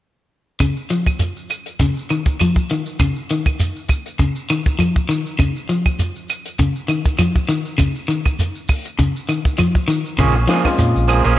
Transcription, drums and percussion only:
0.60 kick, closed hi-hat, claves, shekere
0.77 shekere
0.90 closed hi-hat, shekere
1.06 kick, closed hi-hat, claves, shekere
1.19 closed hi-hat, shekere
1.36 shekere
1.50 closed hi-hat, claves, shekere
1.66 closed hi-hat, shekere
1.79 kick, closed hi-hat, shekere
1.97 shekere
2.09 closed hi-hat, claves, shekere
2.26 kick, closed hi-hat, shekere
2.39 closed hi-hat, claves, shekere
2.56 kick, shekere
2.70 closed hi-hat, shekere
2.86 shekere
3.00 kick, closed hi-hat, claves, shekere
3.16 shekere
3.30 closed hi-hat, shekere
3.46 kick, closed hi-hat, claves, shekere
3.60 closed hi-hat, shekere
3.76 shekere
3.88 kick, closed hi-hat, claves, shekere
4.06 closed hi-hat, shekere
4.19 kick, closed hi-hat, shekere
4.36 shekere
4.49 closed hi-hat, claves, shekere
4.66 kick, shekere
4.79 closed hi-hat, claves, shekere
4.96 kick, shekere
5.10 closed hi-hat, shekere
5.26 shekere
5.39 kick, closed hi-hat, claves, shekere
5.56 shekere
5.70 closed hi-hat, shekere
5.86 kick, closed hi-hat, claves, shekere
5.99 closed hi-hat, shekere
6.16 shekere
6.29 closed hi-hat, claves, shekere
6.45 closed hi-hat, shekere
6.59 kick, closed hi-hat, shekere
6.75 shekere
6.88 closed hi-hat, claves, shekere
7.05 kick, closed hi-hat, shekere
7.19 closed hi-hat, claves, shekere
7.36 kick, shekere
7.49 closed hi-hat, shekere
7.65 shekere
7.78 kick, closed hi-hat, claves, shekere
7.95 shekere
8.09 closed hi-hat, shekere
8.25 kick, closed hi-hat, claves, shekere
8.39 closed hi-hat, shekere
8.55 shekere
8.68 kick, open hi-hat, claves, shekere
8.85 closed hi-hat, shekere
8.99 kick, closed hi-hat, shekere
9.16 shekere
9.29 closed hi-hat, claves, shekere
9.45 kick, shekere
9.58 closed hi-hat, claves, shekere
9.75 kick, shekere
9.89 closed hi-hat, shekere
10.05 shekere
10.19 kick, closed hi-hat, claves, shekere
10.35 shekere
10.49 snare, closed hi-hat, shekere
10.65 kick, snare, closed hi-hat, claves, shekere
10.78 closed hi-hat, shekere
10.96 shekere
11.08 closed hi-hat, claves, shekere
11.25 closed hi-hat, shekere

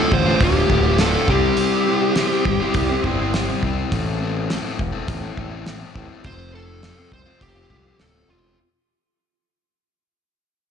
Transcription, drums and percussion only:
0.12 kick
0.40 kick, open hi-hat
0.70 kick
0.98 snare, open hi-hat
1.28 kick
1.57 open hi-hat
2.16 snare, open hi-hat
2.45 kick
2.74 kick, open hi-hat
3.04 kick
3.34 snare, open hi-hat
3.63 kick
3.92 kick, open hi-hat
4.50 snare, open hi-hat
4.79 kick
5.08 kick, open hi-hat
5.37 kick
5.66 snare, open hi-hat
5.96 kick
6.24 kick, open hi-hat
6.83 snare, open hi-hat
7.12 kick
7.41 kick, open hi-hat
7.70 kick
7.99 snare, open hi-hat

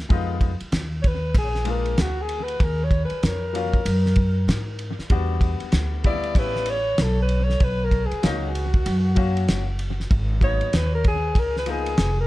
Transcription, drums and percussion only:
0.10 kick, ride
0.41 kick, ride
0.60 ride
0.72 snare, hi-hat pedal, ride
1.04 kick, ride
1.35 kick, ride
1.55 snare
1.65 ride
1.86 ride
1.98 snare, hi-hat pedal, ride
2.29 ride
2.48 ride
2.60 kick, ride
2.91 kick, ride
3.10 ride
3.23 snare, hi-hat pedal, ride
3.55 ride
3.74 kick, ride
3.86 ride
4.06 snare
4.16 kick, ride
4.49 snare, hi-hat pedal, ride
4.79 ride
4.99 snare
5.10 kick, ride
5.41 kick, ride
5.60 ride
5.72 snare, hi-hat pedal, ride
6.04 kick, ride
6.23 ride
6.35 kick, ride
6.56 snare
6.66 ride
6.98 snare, hi-hat pedal, ride
7.29 ride
7.50 snare
7.60 kick, ride
7.91 kick, ride
8.11 ride
8.23 snare, hi-hat pedal, ride
8.55 ride
8.74 kick, ride
8.86 ride
9.16 kick, ride
9.37 ride
9.48 snare, hi-hat pedal, ride
9.79 ride
10.00 snare
10.11 kick, ride
10.41 kick, ride
10.61 ride
10.73 snare, hi-hat pedal, ride
11.04 kick, ride
11.35 kick, ride
11.56 snare
11.66 ride
11.86 ride
11.98 snare, hi-hat pedal, ride

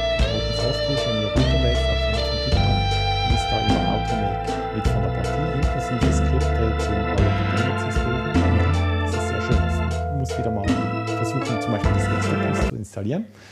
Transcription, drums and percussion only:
0.19 kick, closed hi-hat
0.59 closed hi-hat
0.97 closed hi-hat
1.36 snare, closed hi-hat
1.75 closed hi-hat
2.14 closed hi-hat
2.52 kick, closed hi-hat
2.91 closed hi-hat
3.30 kick, closed hi-hat
3.69 snare, closed hi-hat
4.08 closed hi-hat
4.47 snare, closed hi-hat
4.85 kick, closed hi-hat
5.24 closed hi-hat
5.63 kick, closed hi-hat
6.01 snare, closed hi-hat
6.41 closed hi-hat
6.79 closed hi-hat
7.18 kick, crash
7.57 closed hi-hat
7.96 kick, closed hi-hat
8.34 snare, closed hi-hat
8.73 closed hi-hat
9.12 closed hi-hat
9.52 kick, closed hi-hat
9.91 closed hi-hat
10.29 closed hi-hat
10.68 snare, closed hi-hat
11.07 closed hi-hat
11.45 closed hi-hat
11.84 kick, closed hi-hat
12.23 closed hi-hat
12.61 kick, closed hi-hat

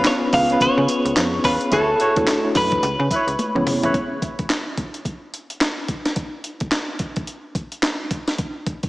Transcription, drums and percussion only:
0.05 snare, clap, closed hi-hat, tambourine
0.33 kick, open hi-hat, tambourine
0.50 closed hi-hat
0.61 kick, closed hi-hat, tambourine
0.88 closed hi-hat, tambourine
1.06 closed hi-hat
1.17 snare, clap, closed hi-hat, tambourine
1.44 kick, open hi-hat, tambourine
1.61 closed hi-hat
1.72 kick, closed hi-hat, tambourine
2.00 closed hi-hat
2.16 kick, closed hi-hat
2.27 snare, clap, closed hi-hat, tambourine
2.55 kick, snare, open hi-hat, tambourine
2.72 kick, closed hi-hat
2.83 closed hi-hat, tambourine
3.11 kick, closed hi-hat, tambourine
3.28 closed hi-hat
3.39 closed hi-hat, high tom
3.56 mid tom
3.67 mid tom, open hi-hat
3.83 closed hi-hat, floor tom
3.94 kick, closed hi-hat
4.22 kick, closed hi-hat
4.39 kick, closed hi-hat
4.50 snare, clap, closed hi-hat
4.78 kick, closed hi-hat
4.94 closed hi-hat
5.05 kick, closed hi-hat
5.34 closed hi-hat
5.50 closed hi-hat
5.61 snare, clap, closed hi-hat
5.88 kick, closed hi-hat
6.05 snare, closed hi-hat
6.16 kick, closed hi-hat
6.44 closed hi-hat
6.60 kick, closed hi-hat
6.72 snare, clap, closed hi-hat
6.99 kick, closed hi-hat
7.16 kick, closed hi-hat
7.27 closed hi-hat
7.55 kick, closed hi-hat
7.72 closed hi-hat
7.83 snare, clap, closed hi-hat
8.11 kick, closed hi-hat
8.28 snare, closed hi-hat
8.38 kick, closed hi-hat
8.66 kick, closed hi-hat
8.83 kick, closed hi-hat

